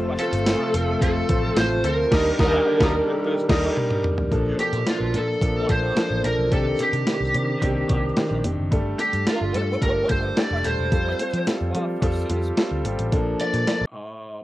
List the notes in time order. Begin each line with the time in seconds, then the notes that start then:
Already playing: F1 C3 F3 A3 C4 F4 A4 C5
0.18 A3 C4 F4 A4 C5, closed hi-hat
0.33 G1, closed hi-hat
0.46 A3 C4 F4 C5, snare, closed hi-hat, tambourine
0.74 F1 A3 C4 F4 C5, closed hi-hat
1.01 F1 A3 C4 F4 A4 C5, kick, closed hi-hat
1.29 A1 A3 C4 F4 C5, kick, closed hi-hat
1.56 A1 A3 C4 F4 C5, snare, closed hi-hat, tambourine
1.84 D2 A3 C4 F4 A#4 C5, closed hi-hat
2.11 D#2 D#3 G3 A#3 D4 D#4 G4 A#4, kick, snare, crash
2.38 D#2 G3 D4 D#4 A#4, kick, snare
2.80 D#2 G3 D4 D#4 A#4, kick, snare
3.06 A4
3.49 D#2 G3 D4 D#4 A#4, kick, snare, crash
3.77 high tom
3.90 mid tom
4.04 mid tom
4.18 floor tom
4.31 A#1 F3 A#3 D4 A4, kick, closed hi-hat
4.59 F3 A#3 D4 G4 A4, closed hi-hat
4.73 A#2, closed hi-hat
4.86 F3 A#3 D4 F4 A4, snare, closed hi-hat
5.00 A#1
5.13 A#2 F3 A#3 D4 A4, closed hi-hat
5.41 A#1 F3 A#3 D4 A4, kick, closed hi-hat
5.68 A#1 F3 A#3 D4 A4 C5, kick, closed hi-hat
5.96 F3 A#3 D4 A4, snare, closed hi-hat
6.10 A1
6.23 A#1 F3 A#3 D4 A4 A#4, closed hi-hat
6.38 B1
6.51 C2 D#3 C4 D4 G4 A4, kick, closed hi-hat
6.79 D#3 C4 D4 G4, closed hi-hat
6.93 C3, closed hi-hat
7.06 D#3 C4 D4 G4, snare, closed hi-hat
7.20 C2
7.34 C3 D#3 C4 D4 G4, closed hi-hat
7.61 C2 D#3 C4 D4 G4, kick, closed hi-hat
7.89 C2 D#3 C4 D4 G4, kick, closed hi-hat
8.17 D#3 C4 D4 G4, snare, closed hi-hat
8.31 A#1
8.44 F1 D#3 C4 D4 G4, closed hi-hat
8.58 F#1
8.71 G1 G3 A3 D4 A4, kick, closed hi-hat
8.99 G3 A3 D4 G4 A4, closed hi-hat
9.14 G2, closed hi-hat
9.26 G3 A3 D4 F4, snare, closed hi-hat
9.41 G1
9.54 G2 G3 A3 D4 A4, closed hi-hat
9.82 G1 G3 A3 D4 A4 A#4, kick, closed hi-hat
10.09 G1 G3 A3 D4 A4 C5, kick, closed hi-hat
10.37 G3 A3 D4 A4 D5, snare, closed hi-hat
10.51 F1
10.64 D#1 G3 A3 D4 A4 C5, closed hi-hat
10.79 E1
10.92 F2 G3 C4 F4 A4, kick, closed hi-hat
11.19 G3 C4 F4 A4, closed hi-hat
11.34 F3, closed hi-hat
11.47 G3 C4 F4 A4, snare, closed hi-hat
11.61 F2
11.74 F3 G3 C4 F4 A4, closed hi-hat
12.02 F2 G3 C4 F4 A4, kick, closed hi-hat
12.29 F2 G3 C4 F4 G4, closed hi-hat
12.57 G3 C4 F4 A4, snare, closed hi-hat
12.71 D2
12.84 G#1 G3 C4 F4 G4, closed hi-hat
12.98 A1, closed hi-hat
13.12 A#1 F3 A#3 D4 A4, kick, closed hi-hat
13.39 F3 A#3 D4 A4 D5, closed hi-hat
13.53 A#2, closed hi-hat
13.67 F3 A#3 D4 A4 D5, snare, closed hi-hat
13.81 A#1